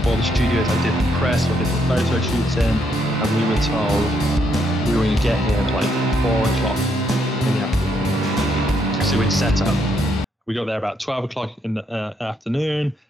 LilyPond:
<<
  \new Staff \with { instrumentName = "Overdriven electric guitar" } { \clef bass \time 4/4 \key d \minor \tempo 4 = 94 <f, c f a c'>1 | <d f a d'>1 | <c g c' e'>1 | <g, d g bes d'>1 | }
  \new Staff \with { instrumentName = "Distorted electric guitar" } { \clef bass \time 4/4 \key d \minor <f, c f>8 <c f>8 <f, c f>8 <c f>4. <f, c f>8 <c f>8 | <d a d'>8 <a d'>8 <d a d'>8 <a d'>4. <d a d'>8 <a d'>8 | <c g c'>8 <g c'>8 <c g c'>8 <g c'>4. <c g c'>8 <g c'>8 | <g, d g>8 <d g>8 <g, d g>8 <d g>4. <g, d g>8 <d g>8 | }
  \new Staff \with { instrumentName = "Picked electric bass" } { \clef bass \time 4/4 \key d \minor f,,8 f,,8 f,8 f,,8 f,,8 c,8 f,8 c,8 | d,8 d8 a,8 d8 d,8 d,8 f,8 bes,,8 | c,8 c,8 c8 c,8 c,8 g,8 c8 c8 | g,,8 g,8 d,8 g,8 g,,8 g,,8 bes,,8 d,8 | }
  \new DrumStaff \with { instrumentName = "Drums" } \drummode { \time 4/4 <hh bd>8 <hh bd>8 <hh sn>8 <hh bd>8 hh8 hh8 <hh sn>8 hh8 | <hh bd>8 hh8 <hh sn>8 <hh bd>8 hh8 hh16 bd16 <hh sn>8 hh8 | <hh bd>8 <hh bd>8 <hh sn>8 <hh bd>8 hh8 hh8 <hh sn>8 hh8 | <hh bd>8 hh16 sn16 <hh sn>8 <hh bd>8 hh8 hh16 bd16 <hh sn>8 hh8 | }
>>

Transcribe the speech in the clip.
all the studios had different press or different photo shoots in, and we were told we were going to get him at like four o'clock in the afternoon. So we'd set up. We got there about twelve o'clock in the uh, afternoon.